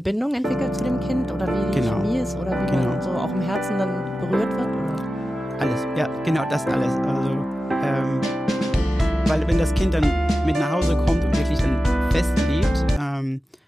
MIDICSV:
0, 0, Header, 1, 5, 480
1, 0, Start_track
1, 0, Tempo, 518583
1, 406, Time_signature, 4, 2, 24, 8
1, 12000, End_track
2, 0, Start_track
2, 0, Title_t, "Grand piano"
2, 0, Program_c, 0, 0
2, 408, Note_on_c, 0, 62, 55
2, 409, Note_on_c, 0, 36, 42
2, 409, Note_on_c, 0, 48, 44
2, 409, Note_on_c, 0, 65, 50
2, 409, Note_on_c, 0, 74, 60
2, 410, Note_on_c, 0, 69, 49
2, 567, Control_c, 0, 64, 127
2, 1155, Note_off_c, 0, 62, 0
2, 1155, Note_off_c, 0, 65, 0
2, 1155, Note_off_c, 0, 74, 0
2, 1156, Note_off_c, 0, 69, 0
2, 1364, Note_on_c, 0, 69, 56
2, 1365, Note_on_c, 0, 62, 60
2, 1365, Note_on_c, 0, 65, 52
2, 1366, Note_on_c, 0, 74, 59
2, 2112, Note_off_c, 0, 69, 0
2, 2113, Note_off_c, 0, 62, 0
2, 2113, Note_off_c, 0, 65, 0
2, 2114, Note_off_c, 0, 74, 0
2, 2291, Note_off_c, 0, 36, 0
2, 2291, Note_off_c, 0, 48, 0
2, 2329, Note_on_c, 0, 48, 43
2, 2330, Note_on_c, 0, 36, 50
2, 2330, Note_on_c, 0, 67, 46
2, 2331, Note_on_c, 0, 62, 51
2, 2331, Note_on_c, 0, 71, 53
2, 2332, Note_on_c, 0, 74, 58
2, 2340, Control_c, 0, 64, 0
2, 2529, Control_c, 0, 64, 127
2, 3076, Note_off_c, 0, 62, 0
2, 3076, Note_off_c, 0, 67, 0
2, 3076, Note_off_c, 0, 71, 0
2, 3077, Note_off_c, 0, 74, 0
2, 3285, Note_on_c, 0, 62, 59
2, 3286, Note_on_c, 0, 71, 59
2, 3287, Note_on_c, 0, 67, 62
2, 3288, Note_on_c, 0, 74, 70
2, 3971, Note_off_c, 0, 48, 0
2, 3972, Note_off_c, 0, 36, 0
2, 4006, Note_off_c, 0, 62, 0
2, 4006, Note_off_c, 0, 71, 0
2, 4007, Note_off_c, 0, 67, 0
2, 4007, Note_on_c, 0, 64, 59
2, 4008, Note_off_c, 0, 74, 0
2, 4008, Note_on_c, 0, 36, 49
2, 4008, Note_on_c, 0, 60, 57
2, 4008, Note_on_c, 0, 72, 70
2, 4009, Note_on_c, 0, 48, 50
2, 4009, Note_on_c, 0, 69, 57
2, 4018, Control_c, 0, 64, 0
2, 4208, Control_c, 0, 64, 127
2, 4775, Note_off_c, 0, 64, 0
2, 4776, Note_off_c, 0, 60, 0
2, 4776, Note_off_c, 0, 69, 0
2, 4776, Note_off_c, 0, 72, 0
2, 5205, Note_on_c, 0, 64, 52
2, 5207, Note_on_c, 0, 60, 58
2, 5208, Note_on_c, 0, 74, 70
2, 5209, Note_on_c, 0, 69, 59
2, 5813, Note_on_c, 0, 79, 43
2, 5890, Note_off_c, 0, 36, 0
2, 5891, Note_off_c, 0, 48, 0
2, 5924, Note_off_c, 0, 79, 0
2, 5933, Note_on_c, 0, 81, 51
2, 5954, Note_off_c, 0, 64, 0
2, 5955, Note_off_c, 0, 60, 0
2, 5955, Note_off_c, 0, 69, 0
2, 5955, Note_off_c, 0, 74, 0
2, 6044, Note_off_c, 0, 81, 0
2, 6051, Note_on_c, 0, 76, 46
2, 6168, Note_on_c, 0, 48, 50
2, 6169, Note_on_c, 0, 67, 59
2, 6170, Note_on_c, 0, 64, 50
2, 6170, Note_on_c, 0, 72, 64
2, 6171, Note_on_c, 0, 36, 49
2, 6171, Note_on_c, 0, 60, 60
2, 6178, Control_c, 0, 64, 0
2, 6277, Note_off_c, 0, 76, 0
2, 6324, Control_c, 0, 64, 127
2, 6916, Note_off_c, 0, 60, 0
2, 6916, Note_off_c, 0, 64, 0
2, 6916, Note_off_c, 0, 67, 0
2, 6916, Note_off_c, 0, 72, 0
2, 7131, Note_on_c, 0, 60, 65
2, 7131, Note_on_c, 0, 72, 66
2, 7132, Note_on_c, 0, 64, 58
2, 7133, Note_on_c, 0, 67, 66
2, 7614, Note_on_c, 0, 74, 69
2, 7623, Note_on_c, 0, 62, 50
2, 7834, Note_off_c, 0, 72, 0
2, 7839, Note_off_c, 0, 62, 0
2, 7844, Note_off_c, 0, 60, 0
2, 7847, Note_on_c, 0, 72, 62
2, 7858, Note_off_c, 0, 74, 0
2, 7858, Note_on_c, 0, 60, 45
2, 7877, Note_off_c, 0, 64, 0
2, 7878, Note_off_c, 0, 67, 0
2, 8051, Note_off_c, 0, 48, 0
2, 8053, Note_off_c, 0, 36, 0
2, 8076, Note_off_c, 0, 60, 0
2, 8083, Note_on_c, 0, 50, 39
2, 8084, Note_on_c, 0, 74, 60
2, 8088, Note_on_c, 0, 53, 37
2, 8093, Note_on_c, 0, 57, 43
2, 8095, Note_off_c, 0, 72, 0
2, 8097, Note_on_c, 0, 62, 47
2, 8099, Control_c, 0, 64, 0
2, 8243, Control_c, 0, 64, 127
2, 8316, Note_off_c, 0, 62, 0
2, 8325, Note_on_c, 0, 76, 84
2, 8333, Note_off_c, 0, 74, 0
2, 8335, Note_on_c, 0, 64, 58
2, 8770, Note_off_c, 0, 50, 0
2, 8772, Note_off_c, 0, 53, 0
2, 8773, Note_off_c, 0, 76, 0
2, 8775, Note_off_c, 0, 57, 0
2, 8779, Note_off_c, 0, 64, 0
2, 8803, Note_on_c, 0, 74, 68
2, 8817, Note_on_c, 0, 62, 60
2, 9260, Note_off_c, 0, 62, 0
2, 9280, Note_on_c, 0, 77, 89
2, 9292, Note_on_c, 0, 65, 61
2, 9300, Note_off_c, 0, 74, 0
2, 9737, Note_off_c, 0, 65, 0
2, 9765, Note_on_c, 0, 74, 81
2, 9777, Note_on_c, 0, 62, 60
2, 9779, Note_off_c, 0, 77, 0
2, 10009, Note_on_c, 0, 50, 37
2, 10017, Note_on_c, 0, 55, 38
2, 10020, Note_on_c, 0, 59, 39
2, 10023, Control_c, 0, 64, 0
2, 10184, Control_c, 0, 64, 127
2, 10220, Note_off_c, 0, 62, 0
2, 10232, Note_off_c, 0, 74, 0
2, 10246, Note_on_c, 0, 74, 70
2, 10260, Note_on_c, 0, 62, 54
2, 10479, Note_off_c, 0, 62, 0
2, 10482, Note_on_c, 0, 76, 74
2, 10494, Note_on_c, 0, 64, 62
2, 10495, Note_off_c, 0, 74, 0
2, 10693, Note_off_c, 0, 50, 0
2, 10698, Note_off_c, 0, 55, 0
2, 10699, Note_off_c, 0, 59, 0
2, 10715, Note_off_c, 0, 64, 0
2, 10728, Note_on_c, 0, 74, 74
2, 10734, Note_off_c, 0, 76, 0
2, 10744, Note_on_c, 0, 62, 60
2, 10782, Note_off_c, 0, 74, 0
2, 10797, Note_off_c, 0, 62, 0
2, 10964, Note_on_c, 0, 71, 74
2, 10981, Note_on_c, 0, 59, 58
2, 11422, Note_off_c, 0, 59, 0
2, 11449, Note_on_c, 0, 74, 76
2, 11462, Note_off_c, 0, 71, 0
2, 11463, Note_on_c, 0, 62, 55
2, 11680, Note_off_c, 0, 62, 0
2, 11688, Note_on_c, 0, 72, 73
2, 11693, Note_on_c, 0, 52, 45
2, 11697, Note_off_c, 0, 74, 0
2, 11697, Note_on_c, 0, 57, 42
2, 11701, Control_c, 0, 64, 0
2, 11701, Note_on_c, 0, 60, 57
2, 11838, Control_c, 0, 64, 127
2, 11923, Note_off_c, 0, 60, 0
2, 11925, Note_on_c, 0, 74, 70
2, 11937, Note_off_c, 0, 72, 0
2, 11941, Note_on_c, 0, 62, 59
2, 12000, Note_off_c, 0, 52, 0
2, 12000, Note_off_c, 0, 57, 0
2, 12000, Note_off_c, 0, 62, 0
2, 12000, Note_off_c, 0, 74, 0
2, 12000, End_track
3, 0, Start_track
3, 0, Title_t, "Analog synth pad"
3, 0, Program_c, 1, 89
3, 404, Note_on_c, 1, 57, 65
3, 405, Note_on_c, 1, 53, 54
3, 406, Note_on_c, 1, 50, 58
3, 407, Note_on_c, 1, 36, 60
3, 2307, Note_off_c, 1, 50, 0
3, 2307, Note_off_c, 1, 53, 0
3, 2307, Note_off_c, 1, 57, 0
3, 2308, Note_off_c, 1, 36, 0
3, 2321, Note_on_c, 1, 59, 73
3, 2323, Note_on_c, 1, 48, 68
3, 2323, Note_on_c, 1, 55, 55
3, 3987, Note_off_c, 1, 59, 0
3, 3988, Note_off_c, 1, 55, 0
3, 4001, Note_on_c, 1, 64, 76
3, 4006, Note_on_c, 1, 57, 68
3, 6145, Note_off_c, 1, 57, 0
3, 6165, Note_on_c, 1, 55, 63
3, 8048, Note_off_c, 1, 64, 0
3, 8049, Note_off_c, 1, 48, 0
3, 8068, Note_off_c, 1, 55, 0
3, 12000, End_track
4, 0, Start_track
4, 0, Title_t, "Analog synth bass"
4, 0, Program_c, 2, 38
4, 8088, Note_on_c, 2, 36, 89
4, 8423, Note_off_c, 2, 36, 0
4, 8442, Note_on_c, 2, 36, 77
4, 8780, Note_off_c, 2, 36, 0
4, 8807, Note_on_c, 2, 36, 85
4, 9255, Note_off_c, 2, 36, 0
4, 9286, Note_on_c, 2, 38, 86
4, 9734, Note_off_c, 2, 38, 0
4, 10007, Note_on_c, 2, 36, 96
4, 10343, Note_off_c, 2, 36, 0
4, 10369, Note_on_c, 2, 36, 94
4, 10704, Note_off_c, 2, 36, 0
4, 10729, Note_on_c, 2, 36, 78
4, 11176, Note_off_c, 2, 36, 0
4, 11207, Note_on_c, 2, 35, 95
4, 11432, Note_off_c, 2, 35, 0
4, 11448, Note_on_c, 2, 38, 68
4, 11672, Note_off_c, 2, 38, 0
4, 11686, Note_on_c, 2, 36, 80
4, 12000, Note_off_c, 2, 36, 0
4, 12000, End_track
5, 0, Start_track
5, 0, Title_t, "Drums"
5, 7610, Note_on_c, 9, 38, 42
5, 7703, Note_off_c, 9, 38, 0
5, 7850, Note_on_c, 9, 38, 71
5, 7942, Note_off_c, 9, 38, 0
5, 7967, Note_on_c, 9, 38, 69
5, 8060, Note_off_c, 9, 38, 0
5, 8088, Note_on_c, 9, 49, 69
5, 8089, Note_on_c, 9, 36, 77
5, 8180, Note_off_c, 9, 49, 0
5, 8181, Note_off_c, 9, 36, 0
5, 8328, Note_on_c, 9, 42, 56
5, 8329, Note_on_c, 9, 36, 64
5, 8421, Note_off_c, 9, 42, 0
5, 8422, Note_off_c, 9, 36, 0
5, 8570, Note_on_c, 9, 42, 60
5, 8571, Note_on_c, 9, 38, 97
5, 8663, Note_off_c, 9, 38, 0
5, 8663, Note_off_c, 9, 42, 0
5, 8808, Note_on_c, 9, 36, 77
5, 8813, Note_on_c, 9, 42, 47
5, 8901, Note_off_c, 9, 36, 0
5, 8906, Note_off_c, 9, 42, 0
5, 9043, Note_on_c, 9, 42, 51
5, 9048, Note_on_c, 9, 36, 58
5, 9136, Note_off_c, 9, 42, 0
5, 9140, Note_off_c, 9, 36, 0
5, 9287, Note_on_c, 9, 36, 71
5, 9288, Note_on_c, 9, 42, 53
5, 9380, Note_off_c, 9, 36, 0
5, 9381, Note_off_c, 9, 42, 0
5, 9522, Note_on_c, 9, 42, 68
5, 9528, Note_on_c, 9, 38, 89
5, 9615, Note_off_c, 9, 42, 0
5, 9621, Note_off_c, 9, 38, 0
5, 9762, Note_on_c, 9, 42, 58
5, 9855, Note_off_c, 9, 42, 0
5, 10011, Note_on_c, 9, 42, 76
5, 10103, Note_off_c, 9, 42, 0
5, 10250, Note_on_c, 9, 42, 58
5, 10251, Note_on_c, 9, 36, 64
5, 10343, Note_off_c, 9, 36, 0
5, 10343, Note_off_c, 9, 42, 0
5, 10490, Note_on_c, 9, 42, 61
5, 10491, Note_on_c, 9, 38, 87
5, 10583, Note_off_c, 9, 42, 0
5, 10584, Note_off_c, 9, 38, 0
5, 10730, Note_on_c, 9, 36, 75
5, 10732, Note_on_c, 9, 42, 53
5, 10822, Note_off_c, 9, 36, 0
5, 10824, Note_off_c, 9, 42, 0
5, 10966, Note_on_c, 9, 42, 59
5, 10970, Note_on_c, 9, 36, 64
5, 11059, Note_off_c, 9, 42, 0
5, 11063, Note_off_c, 9, 36, 0
5, 11208, Note_on_c, 9, 36, 72
5, 11208, Note_on_c, 9, 42, 56
5, 11300, Note_off_c, 9, 42, 0
5, 11301, Note_off_c, 9, 36, 0
5, 11443, Note_on_c, 9, 42, 66
5, 11450, Note_on_c, 9, 38, 80
5, 11536, Note_off_c, 9, 42, 0
5, 11542, Note_off_c, 9, 38, 0
5, 11683, Note_on_c, 9, 42, 58
5, 11688, Note_on_c, 9, 38, 33
5, 11689, Note_on_c, 9, 36, 67
5, 11775, Note_off_c, 9, 42, 0
5, 11780, Note_off_c, 9, 38, 0
5, 11781, Note_off_c, 9, 36, 0
5, 11930, Note_on_c, 9, 36, 87
5, 11931, Note_on_c, 9, 42, 79
5, 12000, Note_off_c, 9, 36, 0
5, 12000, Note_off_c, 9, 42, 0
5, 12000, End_track
0, 0, End_of_file